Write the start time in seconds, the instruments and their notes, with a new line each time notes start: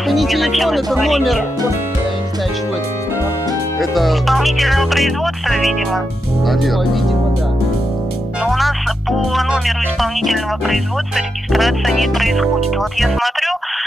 Already playing: upright bass G2
0.06 grand piano G#3 A#3 C#4 F4, saxophone section C4 F4 G#4 D#5, open hi-hat
0.20 upright bass C#2, saxophone section A#3 F4 F#4 C#5, open hi-hat
0.45 saxophone section F#3 C#4 F4 A#4
0.59 closed hi-hat
0.83 snare, open hi-hat
0.94 upright bass C#2, saxophone section B3 E4 G#4 C#5, open hi-hat
1.20 saxophone section C#4 G#4 B4 E5
1.32 upright bass C#3, closed hi-hat
1.56 grand piano G#3 A#3 C#4 E4, saxophone section D#4 G#4 B4 F#5, snare, open hi-hat
1.69 upright bass F#2, saxophone section C#4 G#4 A#4 E5, open hi-hat
1.95 saxophone section A#3 E4 G#4 C#5, kick, ride
2.33 snare
2.45 upright bass G#2, saxophone section G#3 D#4 G4 C5, open hi-hat
2.72 saxophone section C4 G4 G#4 D#5
2.84 closed hi-hat
3.06 grand piano G3 A#3 C4 D#4, saxophone section D#4, muted upright bass stroke
3.10 saxophone section G#4 C5 F5
3.20 upright bass D#2, open hi-hat
3.45 grand piano G3 A#3 C4 D#4, saxophone section G#4, snare
3.49 saxophone section D#4 C5 G5
3.60 closed hi-hat
3.84 saxophone section G#3 D#4 G4 C5, open hi-hat
3.97 upright bass B1, saxophone section A3 D4 F#4 C#5, open hi-hat
4.24 saxophone section A3 D4 F#4 B4
4.35 saxophone section F#3 B3 A4, closed hi-hat
4.39 saxophone section D4
4.59 open hi-hat
4.72 upright bass E2, open hi-hat
4.76 saxophone section E3 B3 D4 G#4
4.96 grand piano F#3 G#3 B3 D4
5.09 closed hi-hat
5.34 open hi-hat
5.48 upright bass A1, trombone section G#3 A3 C#4 E4, trumpet section E4 G#4 C#5, open hi-hat
5.85 closed hi-hat
6.10 upright bass G#1, open hi-hat
6.23 upright bass E1, trombone section E3 A3 C#4 G#4, open hi-hat
6.61 closed hi-hat
6.84 grand piano G#3 A#3 C4 C#4 F4, open hi-hat
6.97 upright bass A#1, trombone section F3 A#3 C#4 G4, open hi-hat
7.36 trombone section G#3 A#3 C#4 F4, closed hi-hat
7.60 grand piano G3 A3 B3 C#4 E4, trombone section G3 B3 C#4 E4, open hi-hat
7.72 upright bass A1, open hi-hat
8.11 closed hi-hat
8.34 trumpet section G#4 A#4 C5 F5, open hi-hat
8.48 upright bass G#1, open hi-hat
8.87 closed hi-hat
9.09 grand piano G#3 A#3 C4 D#4 F4
9.23 upright bass D#2, open hi-hat
9.48 trumpet section G#4 A#4 C5 F5
9.61 closed hi-hat
9.84 trumpet section F4 C5 D5 E5, open hi-hat
9.98 upright bass D2, open hi-hat
10.21 grand piano A3 C4 D4 E4 F4, snare
10.37 closed hi-hat
10.60 grand piano G#3 B3 D4 F4 G4, trumpet section G#4 B4 F5 G5, open hi-hat
10.72 upright bass G1, open hi-hat
11.11 trumpet section G#4 B4 F5 G5, closed hi-hat
11.48 upright bass C2, trombone section E3 B3 D4 G4, grand piano B3 C4 D4 E4 G4, open hi-hat
11.73 trombone section A4
11.79 trombone section G4
11.87 grand piano B3 C4 D4 E4 G4, trombone section F#4, trumpet section B4 C5 D5 E5, closed hi-hat
11.99 trombone section G4, snare
12.13 snare
12.24 upright bass G1, trombone section G3 D4 E4 B4, open hi-hat
12.63 closed hi-hat
12.86 muted upright bass stroke, open hi-hat
12.99 upright bass C2, trombone section G3 C#4 E4 A#4, trumpet section A#4 C5 C#5 E5, open hi-hat